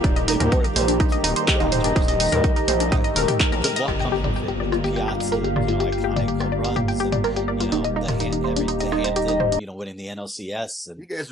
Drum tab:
HH |xxoxxxoxxxoxxxox|xooxxxoxxxoxxxox|xx-xxx-xxx-xxx-x|xx-xxx-xxx-xxx-x|
CP |------------x---|------------x---|----------------|----------------|
SD |----------------|----------------|r------r------r-|-----r------r---|
T2 |---o----------o-|---o----o--o----|---o----------o-|---o----o--o----|
BD |o---o---o---o---|o---o---o---o---|----------------|----------------|

HH |xx-xxx-xxx-xxx-x|
CP |----------------|
SD |---r------r-----|
T2 |---o----------o-|
BD |----------------|